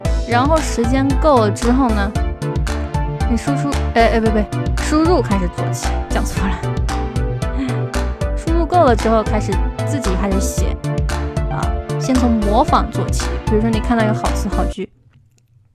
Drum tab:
CC |x---------------|----------------|----------------|----------------|
HH |x-x-x-x-x-x-x-o-|x-x-x-x-x-x-x-o-|x-x-x-x-x-x-x-o-|x-x-x-x-x-x-x-x-|
CP |----x-------x---|----x-------x---|----x-------x---|----x-------x---|
BD |o--o--o-o-------|o--o--o-o-------|o--o--o-o-------|o--o--o-o-----o-|

CC |----------------|----------------|----------------|
HH |x-x-x-x-x-x-x-o-|x-x-x-x-x-x-x-o-|x-x-x-x-x-x-x-o-|
CP |----x-------x---|----x-------x---|----x-------x---|
BD |o--o--o-o-------|o--o--o-o-------|o--o--o-o-------|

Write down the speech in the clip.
然后时间够了之后呢，你输出，哎哎，不不，输入开始做起，讲错了。输入够了之后，开始自己开始写啊，先从模仿做起。比如说，你看到一个好词好句，